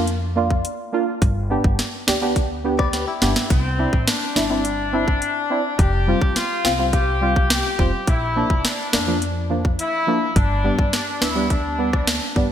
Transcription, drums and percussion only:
0.07 closed hi-hat medium
0.51 kick medium
0.65 closed hi-hat medium
1.22 kick loud
1.22 closed hi-hat medium
1.64 kick medium
1.79 snare medium
1.79 closed hi-hat medium
2.08 snare loud
2.36 kick medium
2.36 closed hi-hat medium
2.79 kick medium
2.79 cross-stick medium
2.93 snare medium
2.93 closed hi-hat medium
3.22 snare medium
3.36 snare medium
3.50 kick loud
3.50 closed hi-hat medium
3.93 kick medium
4.07 snare loud
4.07 closed hi-hat medium
4.36 snare loud
4.65 closed hi-hat medium
5.08 kick medium
5.22 closed hi-hat medium
5.79 kick loud
5.79 closed hi-hat medium
6.22 kick medium
6.36 snare medium
6.36 closed hi-hat medium
6.65 snare loud
6.93 kick medium
6.93 closed hi-hat medium
7.36 kick medium
7.50 snare loud
7.50 closed hi-hat medium
7.79 kick medium
8.07 kick loud
8.07 closed hi-hat medium
8.50 kick medium
8.65 snare loud
8.65 closed hi-hat medium
8.93 snare loud
9.22 closed hi-hat medium
9.65 kick medium
9.79 closed hi-hat medium
10.36 kick loud
10.36 closed hi-hat medium
10.79 kick medium
10.93 snare medium
10.93 closed hi-hat medium
11.22 snare loud
11.50 kick medium
11.50 closed hi-hat medium
11.93 kick medium
11.93 cross-stick medium
12.07 snare loud
12.07 closed hi-hat medium
12.36 kick medium

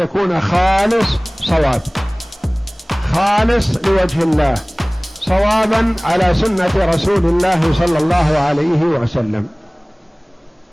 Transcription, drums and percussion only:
0.55 kick loud
0.55 closed hi-hat medium
0.55 ride medium
0.55 shaker soft
0.67 closed hi-hat soft
0.67 shaker soft
0.79 open hi-hat loud
0.79 ride medium
0.79 shaker medium
0.91 closed hi-hat medium
0.91 shaker soft
1.02 kick loud
1.02 clap loud
1.02 closed hi-hat medium
1.02 ride medium
1.02 shaker soft
1.14 closed hi-hat soft
1.14 shaker soft
1.26 open hi-hat loud
1.26 ride medium
1.26 shaker medium
1.38 closed hi-hat medium
1.38 shaker soft
1.49 kick loud
1.49 closed hi-hat medium
1.49 ride medium
1.49 shaker soft
1.61 closed hi-hat soft
1.61 shaker soft
1.73 open hi-hat loud
1.73 ride medium
1.73 shaker medium
1.85 closed hi-hat medium
1.85 shaker soft
1.96 kick loud
1.96 clap loud
1.96 closed hi-hat medium
1.96 ride medium
1.96 shaker soft
2.09 closed hi-hat soft
2.09 shaker soft
2.20 open hi-hat loud
2.20 ride medium
2.20 shaker medium
2.32 closed hi-hat medium
2.32 shaker soft
2.44 kick loud
2.44 closed hi-hat medium
2.44 ride medium
2.44 shaker soft
2.56 closed hi-hat soft
2.56 shaker soft
2.67 open hi-hat loud
2.67 ride medium
2.67 shaker medium
2.79 closed hi-hat medium
2.79 shaker soft
2.91 kick loud
2.91 clap loud
2.91 closed hi-hat medium
2.91 ride medium
2.91 shaker soft
3.03 closed hi-hat soft
3.03 shaker soft
3.14 open hi-hat loud
3.14 ride medium
3.14 shaker medium
3.27 closed hi-hat medium
3.27 shaker soft
3.38 kick loud
3.38 closed hi-hat medium
3.38 ride medium
3.38 shaker soft
3.50 closed hi-hat soft
3.50 shaker soft
3.62 open hi-hat loud
3.62 ride medium
3.62 shaker medium
3.74 closed hi-hat medium
3.74 shaker soft
3.85 kick loud
3.85 clap loud
3.85 closed hi-hat medium
3.85 ride medium
3.85 shaker soft
3.98 closed hi-hat soft
3.98 shaker soft
4.09 open hi-hat loud
4.09 ride medium
4.09 shaker medium
4.21 closed hi-hat medium
4.21 shaker soft
4.33 kick loud
4.33 closed hi-hat medium
4.33 ride medium
4.33 tambourine medium
4.33 shaker soft
4.45 closed hi-hat soft
4.45 shaker soft
4.56 open hi-hat loud
4.56 ride medium
4.56 tambourine loud
4.56 shaker medium
4.68 closed hi-hat medium
4.68 tambourine soft
4.68 shaker soft
4.79 kick loud
4.79 clap loud
4.79 closed hi-hat medium
4.79 ride medium
4.79 tambourine medium
4.79 shaker soft
4.91 closed hi-hat soft
4.91 tambourine soft
4.91 shaker soft
5.04 open hi-hat loud
5.04 ride medium
5.04 tambourine medium
5.04 shaker medium
5.16 closed hi-hat medium
5.16 tambourine soft
5.16 shaker soft
5.27 kick loud
5.27 closed hi-hat medium
5.27 ride medium
5.27 tambourine medium
5.27 shaker soft
5.39 closed hi-hat soft
5.39 tambourine soft
5.39 shaker soft
5.51 open hi-hat loud
5.51 ride medium
5.51 tambourine loud
5.51 shaker medium
5.63 closed hi-hat medium
5.63 tambourine soft
5.63 shaker soft
5.74 kick loud
5.74 clap loud
5.74 closed hi-hat medium
5.74 ride medium
5.74 tambourine medium
5.74 shaker soft
5.87 closed hi-hat soft
5.87 tambourine soft
5.87 shaker soft
5.97 open hi-hat loud
5.97 ride medium
5.97 tambourine loud
5.97 shaker medium
6.10 closed hi-hat medium
6.10 tambourine soft
6.10 shaker soft
6.22 kick loud
6.22 closed hi-hat medium
6.22 ride medium
6.22 shaker soft
6.34 closed hi-hat soft
6.34 shaker soft
6.45 open hi-hat loud
6.45 ride medium
6.45 shaker medium
6.57 closed hi-hat medium
6.57 shaker soft
6.69 kick loud
6.69 clap loud
6.69 closed hi-hat medium
6.69 ride medium
6.69 shaker soft
6.81 closed hi-hat soft
6.81 shaker soft
6.93 open hi-hat loud
6.93 ride medium
6.93 shaker medium
7.05 closed hi-hat medium
7.05 shaker soft
7.16 kick loud
7.16 closed hi-hat medium
7.16 ride medium
7.16 shaker soft
7.28 closed hi-hat soft
7.28 shaker soft
7.40 open hi-hat loud
7.40 ride medium
7.40 shaker medium
7.52 closed hi-hat medium
7.52 shaker soft
7.63 kick loud
7.63 clap loud
7.63 closed hi-hat medium
7.63 ride medium
7.63 shaker soft
7.76 closed hi-hat soft
7.76 shaker soft
7.87 open hi-hat loud
7.87 ride medium
7.87 shaker medium
7.99 closed hi-hat medium
7.99 shaker soft
8.11 kick loud
8.11 crash medium

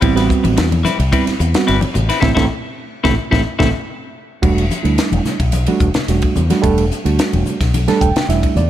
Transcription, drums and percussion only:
0.02 kick loud
0.02 ride medium
0.17 snare soft
0.17 ride medium
0.30 kick medium
0.30 hi-hat pedal medium
0.44 ride medium
0.44 high conga medium
0.57 snare loud
0.57 ride medium
0.72 ride medium
0.72 high conga medium
0.85 snare soft
0.85 hi-hat pedal medium
0.85 high conga medium
0.85 low conga medium
1.00 ride medium
1.13 kick medium
1.13 ride medium
1.27 snare soft
1.27 ride medium
1.40 hi-hat pedal medium
1.54 snare loud
1.54 ride medium
1.68 snare soft
1.68 ride medium
1.81 ride soft
1.81 high conga medium
1.95 hi-hat pedal medium
1.95 low conga medium
2.09 snare soft
2.09 ride medium
2.22 kick medium
2.22 snare medium
2.22 low conga loud
2.37 kick loud
2.37 snare medium
2.37 low conga loud
3.05 kick medium
3.05 snare medium
3.05 low conga medium
3.33 kick medium
3.33 snare medium
3.33 low conga medium
3.60 kick medium
3.60 snare medium
3.60 low conga loud
4.43 kick medium
4.43 crash medium
4.58 ride medium
4.71 hi-hat pedal medium
4.71 high conga medium
4.85 ride soft
4.98 snare medium
4.98 hi-hat pedal medium
4.98 ride medium
5.12 ride medium
5.12 high conga medium
5.25 snare soft
5.25 hi-hat pedal medium
5.25 low conga medium
5.40 kick medium
5.40 ride medium
5.52 hi-hat pedal medium
5.52 ride medium
5.52 high conga medium
5.66 ride medium
5.66 high conga medium
5.80 kick medium
5.80 hi-hat pedal medium
5.94 snare medium
5.94 ride medium
5.94 low conga medium
6.08 snare soft
6.08 hi-hat pedal medium
6.08 ride medium
6.22 kick medium
6.22 ride medium
6.36 hi-hat pedal medium
6.36 low conga medium
6.50 snare soft
6.50 ride medium
6.50 high conga medium
6.64 kick medium
6.64 hi-hat pedal medium
6.64 ride medium
6.78 ride medium
6.91 hi-hat pedal medium
7.06 ride medium
7.19 snare loud
7.19 hi-hat pedal medium
7.19 ride medium
7.33 ride medium
7.33 high conga medium
7.46 hi-hat pedal medium
7.46 low conga medium
7.61 kick medium
7.61 snare soft
7.61 ride medium
7.74 hi-hat pedal medium
7.74 ride medium
7.74 high conga medium
7.88 snare soft
7.88 ride medium
7.88 high conga medium
8.01 kick medium
8.01 hi-hat pedal medium
8.16 snare loud
8.16 ride medium
8.16 low conga medium
8.30 snare soft
8.30 hi-hat pedal medium
8.30 ride medium
8.43 kick medium
8.43 ride medium
8.56 hi-hat pedal medium
8.56 low conga medium

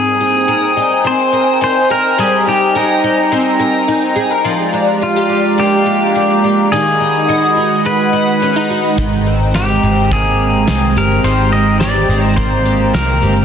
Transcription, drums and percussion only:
8.98 kick medium
8.98 closed hi-hat medium
9.54 snare medium
9.54 closed hi-hat medium
10.11 kick medium
10.11 closed hi-hat medium
10.68 snare loud
10.68 closed hi-hat medium
11.24 closed hi-hat medium
11.80 snare medium
11.80 closed hi-hat medium
12.37 kick medium
12.37 closed hi-hat medium
12.94 snare loud
12.94 closed hi-hat medium

